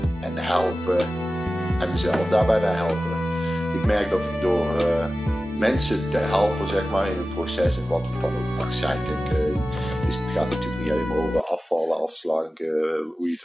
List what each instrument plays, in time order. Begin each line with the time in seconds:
Already playing: string section B4 E5
0.03 fingered electric bass E2, tine electric piano E3, violin section A4 A5, string section E6, kick, closed hi-hat
0.27 tine electric piano B3
0.51 tine electric piano E3, flugelhorn G4, snare, closed hi-hat
0.74 tine electric piano B3
0.98 tine electric piano E3, flugelhorn F#4, snare, closed hi-hat
1.22 tine electric piano B3
1.46 fingered electric bass F#2, tine electric piano E3, closed hi-hat
1.70 tine electric piano B3, kick
1.93 tine electric piano E3, flugelhorn A4, string section D6, kick, closed hi-hat
2.18 tine electric piano B3
2.41 fingered electric bass E2, tine electric piano E3, kick, closed hi-hat
2.66 tine electric piano B3
2.88 tine electric piano E3, violin section B4 B5, flugelhorn B4, snare, closed hi-hat
3.13 tine electric piano B3
3.36 tine electric piano E3, closed hi-hat
3.60 tine electric piano B3
3.84 fingered electric bass D2, string section D4 A4, violin section A4 A5, flugelhorn D5, kick, closed hi-hat
4.09 tine electric piano A3
4.31 tine electric piano E4, flugelhorn D5, closed hi-hat
4.56 tine electric piano A3
4.78 tine electric piano E4, snare, closed hi-hat
5.03 tine electric piano A3
5.26 fingered electric bass D2, tine electric piano E4, flugelhorn B4, kick, closed hi-hat
5.52 tine electric piano A3
5.74 fingered electric bass D2, tine electric piano D3, flugelhorn A4, string section E6, kick, closed hi-hat
5.98 tine electric piano A3
6.22 tine electric piano E4, violin section D5 D6, closed hi-hat
6.47 tine electric piano A3
6.69 tine electric piano E4, snare, closed hi-hat
6.94 tine electric piano A3
7.17 tine electric piano E4, closed hi-hat
7.42 tine electric piano A3
7.64 fingered electric bass B1, tine electric piano B2, string section B4 F#5, violin section C#5 C#6, kick, closed hi-hat
8.12 tine electric piano D4, flugelhorn G4, snare, closed hi-hat
8.37 tine electric piano F#3
8.59 tine electric piano D4, flugelhorn F#4, snare, closed hi-hat
8.84 tine electric piano F#3
9.08 fingered electric bass C#2, tine electric piano D4, closed hi-hat
9.31 tine electric piano F#3, kick
9.55 tine electric piano B2, flugelhorn A4, kick, closed hi-hat
9.79 tine electric piano F#3
10.03 fingered electric bass B1, tine electric piano D4, violin section B4 B5, kick, closed hi-hat
10.28 tine electric piano F#3
10.51 tine electric piano D4, flugelhorn B4, snare, closed hi-hat
10.75 tine electric piano F#3
10.98 tine electric piano D4, closed hi-hat
11.23 tine electric piano F#3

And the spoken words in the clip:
en helpen. En mezelf daarbij bij helpen. Ik merk dat ik door eh, mensen te helpen, zeg maar, in een proces en wat het dan ook mag zijn. Kijk, eh, het, is, het gaat natuurlijk niet alleen maar over afvallen, afslanken, eh, hoe je het